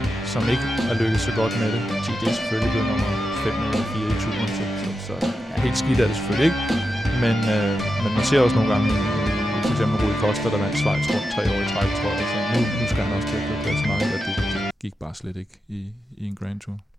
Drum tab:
RD |x-x-x-x-x-x-x-x-|x-x-x-x-x-x-x-x-|x-x-x-x-x-x-----|x-x-x-x-x-x-x-x-|
SD |----o-------o---|----o-------o---|----o-------o---|----o-------o---|
T2 |----------------|----------------|--------------o-|----------------|
FT |----------------|----------------|---------------o|----------------|
BD |o-----o-------o-|o-----o-------o-|o-----o---------|o-o---o-------o-|

RD |x-x-x-x-x-x-x-x-|
SD |----o-------o---|
T2 |----------------|
FT |----------------|
BD |o-----o-------o-|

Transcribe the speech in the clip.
som ikke har lykkes så godt med det. TJ er selvfølgelig blevet nummer 5 eller 4 i turen, så, så, så Ja. helt skidt er det selvfølgelig ikke. Men, øh, men man ser også nogle gange en, en, for eksempel en Rui Costa, der vandt Schweiz rundt tre år i træk, tror jeg, og tænkte, nu, nu skal han også til at køre ikke? og det, det gik bare slet ikke i, i en Grand Tour.